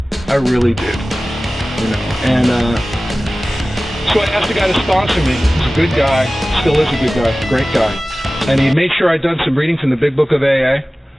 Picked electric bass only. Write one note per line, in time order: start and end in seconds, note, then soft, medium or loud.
0.78 0.93 C#1 medium
0.94 1.10 C#1 medium
1.12 1.42 D1 medium
1.44 1.60 C#1 medium
1.61 1.92 E1 medium
1.94 2.09 G#1 medium
2.10 2.26 C#1 loud
2.27 2.43 C#1 medium
2.44 2.59 F#1 medium
2.60 2.76 C#1 medium
2.77 2.92 G#1 loud
2.93 3.09 A1 medium
3.11 3.26 C#1 medium
3.27 3.42 G#1 loud
3.43 3.59 C#1 loud
3.60 3.76 C#1 medium
3.77 4.08 D1 medium
4.10 4.25 C#1 medium
4.27 4.57 E1 medium
4.60 4.75 G#1 loud
4.76 4.92 C#1 medium
4.93 5.08 C#1 medium
5.09 5.25 F#1 medium
5.26 5.57 E1 medium
5.60 5.90 D1 medium
5.92 6.08 C#1 loud
6.08 6.24 C#1 medium
6.27 6.42 C#1 medium
6.43 6.58 G#1 medium
6.59 6.74 C#1 medium
6.75 6.91 F#1 medium
6.93 7.08 C#1 medium
7.09 7.24 C#1 medium
7.25 7.41 D1 medium
7.42 7.57 C#1 medium
7.59 7.74 E1 medium
7.76 7.91 G1 medium
8.25 8.40 D1 medium
8.42 8.57 C#1 medium
8.58 8.73 G1 medium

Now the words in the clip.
I really did, you know. And uh, so I asked the guy to sponsor me. He's a good guy, still is a good guy, great guy. And he made sure I'd done some reading from the Big Book of AA.